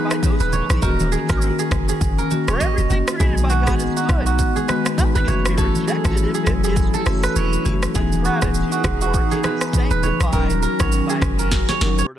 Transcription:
Already playing: E3 B3 D#4 F#4 G#4 B4
0.11 cross-stick, shaker
0.23 kick, high conga, shaker
0.40 D#1 B4, shaker
0.53 C#5, high conga, low conga, shaker
0.70 A#1, cross-stick, shaker
0.82 D#1 D#3 A#3 C#4 F#4 A#4, kick, shaker
1.00 high conga, shaker
1.12 G#4, shaker
1.29 G#1 D#3 A#3 C#4 F#4 A#4, kick, cross-stick, high conga, shaker
1.42 shaker
1.59 G#4, shaker
1.71 F#1, kick, cross-stick, low conga, shaker
1.89 G#4, shaker
2.01 F#1, kick, shaker
2.18 A#4, high conga, shaker
2.31 D#3 A#3 C#4 F#4, high conga, shaker
2.48 D#1 C#5, cross-stick, shaker
2.60 D#5, kick, high conga, shaker
2.78 F#1, shaker
2.90 F#1 D#3 A#3 C#4 F#4, high conga, low conga, shaker
3.08 cross-stick, shaker
3.20 B1 D#3 G#3 B3 D#4 F#4 G#4, kick, shaker
3.37 high conga, shaker
3.50 F#4, shaker
3.67 G#1 D#3 G#3 B3 F#4 G#4, kick, cross-stick, high conga, shaker
3.79 shaker
3.96 F#4, shaker
4.09 B1, kick, cross-stick, low conga, shaker
4.26 F#4, shaker
4.39 kick, shaker
4.56 G#4, high conga, shaker
4.68 D#3 G#3 B3 F#4 B4, cross-stick, high conga, shaker
4.86 cross-stick, shaker
4.98 kick, high conga, shaker
5.15 G#1 B4, shaker
5.28 F#1 E3 F#3 A3 C#4 E4 F#4 A4 C#5, high conga, low conga, shaker
5.46 cross-stick, shaker
5.57 E3 A3 C#4 F#4 A4, kick, shaker
5.75 high conga, shaker
5.87 G#4, shaker
6.04 G#1 E3 A3 C#4 F#4 A4, kick, cross-stick, high conga, shaker
6.17 shaker
6.34 G#4, shaker
6.47 F#1, kick, cross-stick, low conga, shaker
6.64 G#4, shaker
6.76 kick, shaker
6.94 A4, high conga, shaker
7.06 F#1 E3 A3 C#4 F#4, cross-stick, high conga, shaker
7.23 B4, cross-stick, shaker
7.36 E1 C#5, high conga, shaker
7.53 shaker
7.65 F#1 E3 A3 C#4 F#4, high conga, low conga, shaker
7.83 cross-stick, shaker
7.95 E1 E3 B3 D#4 G#4, kick, shaker
8.12 high conga, shaker
8.25 F#4, shaker
8.42 D#1 E3 B3 D#4 G#4, kick, cross-stick, high conga, shaker
8.54 shaker
8.72 F#4, shaker
8.84 E1, kick, cross-stick, low conga, shaker
9.01 F#4, shaker
9.14 kick, shaker
9.31 G#4, high conga, shaker
9.43 E3 B3 D#4 G#4 B4, cross-stick, high conga, shaker
9.61 cross-stick, shaker
9.73 kick, high conga, shaker
9.90 D#1 B4, shaker
10.03 C#5, high conga, low conga, shaker
10.20 A#1, cross-stick, shaker
10.33 D#1 D#3 F#3 C#4 D#4 F#4 A#4, kick, shaker
10.50 high conga, shaker
10.62 A#4, shaker
10.79 G#1 F#3 C#4 D#4 A#4 C#5, kick, cross-stick, high conga, shaker
10.92 shaker
11.09 G#4, shaker
11.22 F#1, kick, cross-stick, low conga, shaker
11.39 A#4, shaker
11.52 kick, snare, shaker
11.69 C#5, snare, high conga, shaker
11.81 F#1 F#3 C#4 D#4 A#4, snare, high conga, shaker
11.98 C#5, shaker

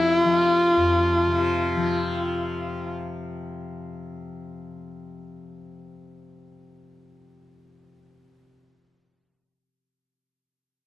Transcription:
Already playing: F2 C3 F3 E4
0.17 F4
0.25 F3
0.76 F2
1.27 C3
1.76 F3

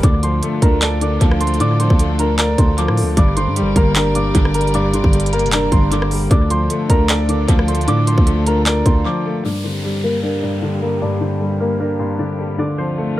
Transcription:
Already playing: A#4 C5 A#5 C6
0.03 D2 D3 D4 F4 A4 D5 D6, kick, closed hi-hat
0.23 F3 C5 C6, closed hi-hat
0.43 A3, closed hi-hat
0.62 D2 D4 A#4 A#5, kick, closed hi-hat
0.82 A4 D5 A5, clap, closed hi-hat
1.01 D3 D5 D6, closed hi-hat
1.21 D2 F3, kick, closed hi-hat
1.31 cross-stick
1.40 A3 C5 C6, closed hi-hat
1.47 closed hi-hat
1.54 closed hi-hat
1.60 A2 D3 D5 D6, closed hi-hat
1.80 F3 C5 C6, closed hi-hat
1.90 D2, kick
1.99 A3, closed hi-hat
2.19 D4 A#4 A#5, closed hi-hat
2.38 A#4 D5 A#5, clap, closed hi-hat
2.58 D2 D3 C5 C6, kick, closed hi-hat
2.78 F3 D5 D6, closed hi-hat
2.88 A2, cross-stick
2.97 A3, open hi-hat
3.03 D2
3.17 G1 G2 G3 G4 A#4 D5 D6, kick, closed hi-hat
3.36 D3 C5 C6, closed hi-hat
3.47 G2
3.56 G3, closed hi-hat
3.61 G1
3.76 G1 A#3 A#4 A#5, kick, closed hi-hat
3.96 D4 A#4 A#5, clap, closed hi-hat
4.15 G2 D5 D6, closed hi-hat
4.35 G1 D3, kick, closed hi-hat
4.45 cross-stick
4.54 G3 A#4 A#5, closed hi-hat
4.61 closed hi-hat
4.67 closed hi-hat
4.74 G2 D5 D6, closed hi-hat
4.93 D3 C5 C6, closed hi-hat
5.04 G1, kick
5.13 G3, closed hi-hat
5.20 closed hi-hat
5.26 closed hi-hat
5.32 A#3 A#4 A#5, closed hi-hat
5.39 F1, closed hi-hat
5.46 closed hi-hat
5.52 D4 A#4 A#5, clap, closed hi-hat
5.72 G1 G2 C5 C6, kick, closed hi-hat
5.92 D3 D5 D6, closed hi-hat
6.02 cross-stick
6.11 G3, open hi-hat
6.31 D2 D3 D4 F4 A4 D5 D6, kick, closed hi-hat
6.50 F3 C5 C6, closed hi-hat
6.70 A3, closed hi-hat
6.89 D2 D4 A#4 A#5, kick, closed hi-hat
7.09 A4 D5 A5, clap, closed hi-hat
7.29 D3 D5 D6, closed hi-hat
7.48 D2 F3, kick, closed hi-hat
7.59 cross-stick
7.68 A3 C5 C6, closed hi-hat
7.75 closed hi-hat
7.81 closed hi-hat
7.88 A2 D3 D5 D6, closed hi-hat
8.07 F3 C5 C6, closed hi-hat
8.18 D2, kick
8.27 A3, closed hi-hat
8.46 D4 A#4 A#5, closed hi-hat
8.66 A#4 D5 A#5, clap, closed hi-hat
8.86 D2 D3 C5 C6, kick, closed hi-hat
9.05 F3 D5 D6
9.25 A3
9.45 G2 D3 A#3 D4 G4 D5, downlifter
9.64 D3 C4 C5
9.84 G3
10.03 A#3 A#4
10.23 A#3 D4 A#4
10.42 G2 D4 D5
10.62 D3
10.82 G3 A#3 A#4
11.02 G2 D4 D5
11.21 D3 C4 C5
11.40 G3
11.60 A#3 A#4
11.80 A#3 D4 A#4
11.99 G2 C4 C5
12.19 D3 D4 D5
12.39 G3
12.58 D2 D3 A3 D4 F4 D5
12.78 F3 C4 C5
12.98 A3

